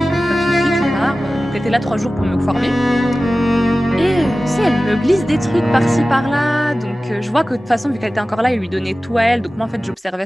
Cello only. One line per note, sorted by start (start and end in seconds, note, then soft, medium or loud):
0.00 0.12 E4 loud
0.12 0.84 F4 loud
0.82 1.15 C#4 medium
1.16 1.88 C#4 medium
2.53 3.17 B3 loud
3.22 3.92 A#3 loud
3.91 4.27 F#3 medium
4.26 5.28 B3 medium
5.29 6.36 A#2 loud
6.34 7.41 B2 medium
7.39 8.45 G#2 medium
8.44 9.50 F#2 medium
9.48 9.95 A#2 medium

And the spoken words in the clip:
pas, de souci, tu pars. Euh, Donc, elle était là trois jours pour me former. Et euh, tu sais, elle me glisse des trucs par-ci, par-là. Donc, je vois que de toute façon, vu qu'elle était encore là, il lui donnait tout à elle. Donc, moi, en fait, j'observais